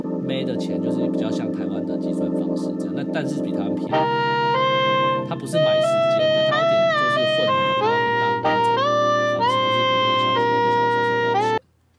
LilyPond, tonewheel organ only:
\new Staff \with { instrumentName = "Tonewheel organ" } { \time 12/8 \key f \mixolydian \tempo 4. = 62 <f g c' d' ees' a'>1. | <c d g bes e' a''>1. | <b, aes des' ees' ges' aes'>8 <bes, g c' d' f' g'>1~ <bes, g c' d' f' g'>4. | }